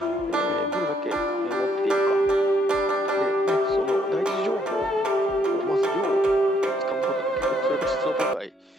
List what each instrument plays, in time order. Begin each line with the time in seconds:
Already playing: pipa C3 G3, horsehead fiddle F4
0.33 pipa G3 D4, horsehead fiddle D4
0.72 pipa G3 D4, horsehead fiddle D4
1.11 pipa G3 D4, horsehead fiddle F4
1.51 pipa G3 D4, horsehead fiddle G4
1.73 horsehead fiddle G4
1.90 pipa G3 D4
2.29 pipa G3 D4
2.69 pipa G3 D4
2.89 pipa G3 D4
3.08 pipa G3 D4, horsehead fiddle G4
3.48 pipa C3 G3
3.88 pipa C3 G3
4.26 pipa C3 G3
4.59 horsehead fiddle C5
4.66 pipa C3 G3, horsehead fiddle A4
5.05 pipa C3 G3, horsehead fiddle G4
5.44 pipa C3 G3, horsehead fiddle F4
5.67 horsehead fiddle G4
5.83 pipa C3 G3, horsehead fiddle A4
6.03 pipa C3 G3, horsehead fiddle G4
6.24 pipa C3 G3
6.63 pipa C3 G3, horsehead fiddle C5
7.03 pipa C3 G3
7.42 pipa C3 G3
7.81 pipa C3 G3
8.20 pipa C3 G3